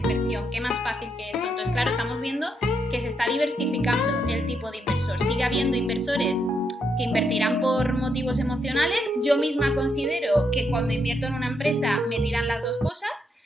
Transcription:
0.03 1.29 B1 loud
0.03 0.28 F#3 medium
0.03 0.29 A#3 medium
0.03 0.30 C#4 medium
0.03 0.30 F#4 medium
0.03 0.65 A#4 medium
0.70 1.34 G#4 loud
1.34 1.77 F#4 medium
1.65 2.07 A#1 medium
1.77 1.87 E4 medium
1.86 2.27 A#4 medium
2.62 3.04 B1 loud
2.62 3.13 A#4 medium
3.13 3.26 G#4 medium
3.27 3.93 A#4 loud
3.58 4.50 F#3 medium
3.58 4.51 A#3 medium
3.58 4.51 C#4 medium
3.58 4.52 D#4 medium
3.79 3.89 A#1 medium
3.93 4.63 C#5 loud
4.24 4.49 D#2 medium
4.63 4.88 B4 loud
4.88 5.14 F#1 medium
4.88 5.18 B4 loud
5.21 6.46 B1 loud
5.21 7.10 A#4 medium
5.52 6.00 F#3 medium
5.52 6.01 A#3 medium
5.52 6.02 C#4 medium
5.52 6.02 F#4 medium
6.15 6.64 F#3 medium
6.15 6.65 A#3 medium
6.15 6.65 C#4 medium
6.15 6.26 F4 medium
6.15 6.47 A#5 medium
6.25 6.69 F#4 medium
6.49 6.79 G#5 medium
6.81 7.23 A#1 medium
6.81 7.11 F#5 medium
7.11 7.77 F#3 medium
7.11 7.76 A#3 medium
7.11 7.77 C#4 medium
7.11 7.79 D#4 medium
7.11 7.43 D#5 medium
7.45 7.76 D#5 medium
7.77 8.19 B1 medium
7.77 8.71 D#3 medium
7.77 8.71 A#3 soft
7.77 8.71 C#4 medium
8.30 8.82 C#2 medium
8.75 8.95 A#4 medium
8.94 9.06 A4 medium
9.06 9.40 G#4 medium
9.39 9.48 A#4 medium
9.59 9.69 B1 medium
9.59 10.05 G#4 medium
10.04 10.37 A#4 medium
10.36 10.77 B1 loud
10.36 10.97 B4 loud
10.67 12.89 A#2 medium
10.67 11.64 D#3 medium
10.67 11.64 C#4 medium
10.88 11.39 B1 medium
11.65 11.94 D#3 soft
11.65 11.94 A#3 soft
11.65 11.95 C#4 medium
11.65 11.96 G#4 medium
11.98 12.64 A#4 medium
12.17 12.27 C#2 medium
12.63 12.89 B4 medium
12.82 12.89 F#1 loud

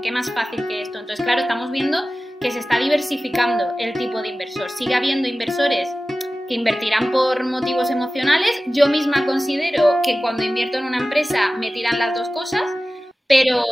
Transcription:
0.00 0.57 F#4 medium
0.27 1.48 G#4 medium
0.58 1.25 F#4 medium
1.19 1.86 F4 medium
1.80 2.72 F#4 medium
2.42 3.63 G#4 medium
2.72 3.40 F#4 medium
3.34 4.01 F4 medium
3.95 4.86 F#4 medium
4.56 5.77 G#4 medium
4.86 5.54 F#4 medium
5.48 6.15 F4 medium
6.09 7.01 F#4 medium
6.70 7.91 G#4 medium
7.01 7.68 F#4 medium
7.62 8.29 F4 medium
8.23 9.15 F#4 medium
8.85 10.06 G#4 medium
9.16 9.83 F#4 medium
9.77 10.44 F4 medium
10.38 11.30 F#4 medium
10.99 12.21 G#4 medium
11.30 11.98 F#4 medium
11.92 12.58 F4 medium
12.52 13.11 F#4 medium

